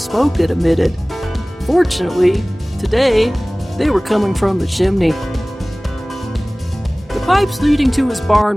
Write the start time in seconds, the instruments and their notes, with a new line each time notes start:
Already playing: grand piano B3 E4 G4 A4
0.10 clean electric guitar B3 E4 G4 A4, open hi-hat, maracas
0.22 fingered electric bass F2, closed hi-hat, maracas
0.35 kick, snare, closed hi-hat, high conga, maracas
0.48 closed hi-hat, maracas
0.59 fingered electric bass C2, muted clean electric guitar stroke, open hi-hat, maracas
0.72 fingered electric bass F2, closed hi-hat, low conga, maracas
0.85 muted clean electric guitar stroke, kick, closed hi-hat, maracas
0.97 fingered electric bass C2, muted clean electric guitar stroke, closed hi-hat, high conga, maracas
1.09 grand piano E4 G4 A4, open hi-hat, maracas
1.22 fingered electric bass F1, clean electric guitar B3 E4 G4 B4, closed hi-hat, maracas
1.35 kick, snare, closed hi-hat, maracas
1.47 closed hi-hat, maracas
1.60 fingered electric bass C2, open hi-hat, high conga, maracas
1.72 closed hi-hat, maracas
1.84 fingered electric bass G1, grand piano C4 D4 F4 A4, clean electric guitar C4 F4 A4, kick, closed hi-hat, maracas
1.97 closed hi-hat, maracas
2.09 clean electric guitar C4 F4 A4, open hi-hat, maracas
2.22 fingered electric bass G2, closed hi-hat, maracas
2.34 kick, snare, closed hi-hat, high conga, maracas
2.47 closed hi-hat, maracas
2.59 fingered electric bass D2, muted clean electric guitar stroke, open hi-hat, maracas
2.72 fingered electric bass G2, closed hi-hat, low conga, maracas
2.85 fingered electric bass C2, muted clean electric guitar stroke, kick, closed hi-hat, maracas
2.97 muted clean electric guitar stroke, closed hi-hat, high conga, maracas
3.09 fingered electric bass F1, grand piano C4 D4 F4 B4, open hi-hat, maracas
3.22 fingered electric bass G2, clean electric guitar C4 F4 A4, closed hi-hat, maracas
3.35 fingered electric bass G2, kick, snare, closed hi-hat, maracas
3.47 closed hi-hat, maracas
3.59 fingered electric bass E2, open hi-hat, high conga, maracas
3.72 fingered electric bass G2, closed hi-hat, maracas
3.84 fingered electric bass A1, grand piano C4 E4 G4 B4, clean electric guitar C4 G4 B4, kick, closed hi-hat, maracas
3.96 closed hi-hat, maracas
4.09 clean electric guitar C4 G4 B4, open hi-hat, maracas
4.22 fingered electric bass A2, closed hi-hat, maracas
4.35 kick, snare, closed hi-hat, high conga, maracas
4.48 closed hi-hat, maracas
4.60 fingered electric bass E2, muted clean electric guitar stroke, open hi-hat, maracas
4.72 fingered electric bass A2, closed hi-hat, low conga, maracas
4.84 muted clean electric guitar stroke, kick, closed hi-hat, maracas
4.97 fingered electric bass G1, muted clean electric guitar stroke, closed hi-hat, high conga, maracas
5.09 grand piano C4 E4 G4 B4, open hi-hat, maracas
5.22 fingered electric bass A1, clean electric guitar C4 G4 B4, closed hi-hat, maracas
5.34 kick, snare, closed hi-hat, maracas
5.47 closed hi-hat, maracas
5.60 fingered electric bass G1, open hi-hat, high conga, maracas
5.72 closed hi-hat, maracas
5.84 fingered electric bass A1, grand piano C4 E4 G4 B4, clean electric guitar C4 G4 B4, kick, closed hi-hat, maracas
5.98 closed hi-hat, maracas
6.09 clean electric guitar C4 G4 B4, open hi-hat, maracas
6.23 fingered electric bass A2, closed hi-hat, maracas
6.35 kick, snare, closed hi-hat, high conga, maracas
6.47 closed hi-hat, maracas
6.59 fingered electric bass E2, muted clean electric guitar stroke, open hi-hat, maracas
6.72 fingered electric bass A2, closed hi-hat, low conga, maracas
6.84 fingered electric bass D2, muted clean electric guitar stroke, kick, closed hi-hat, maracas
6.97 muted clean electric guitar stroke, closed hi-hat, high conga, maracas
7.09 fingered electric bass G1, grand piano C4 E4 G4 B4, open hi-hat, maracas
7.22 fingered electric bass A2, clean electric guitar C4 G4 B4, closed hi-hat, maracas
7.35 kick, snare, closed hi-hat, maracas
7.47 closed hi-hat, maracas
7.59 fingered electric bass F1, clean electric guitar E4 G4 A4 B4, open hi-hat, high conga, maracas
7.73 closed hi-hat, maracas
7.84 fingered electric bass F1, grand piano B3 E4 G4 A4, kick, closed hi-hat, maracas
7.97 closed hi-hat, maracas
8.09 clean electric guitar E4 G4 A4 B4, open hi-hat, maracas
8.22 fingered electric bass F2, closed hi-hat, maracas
8.35 kick, snare, closed hi-hat, high conga, maracas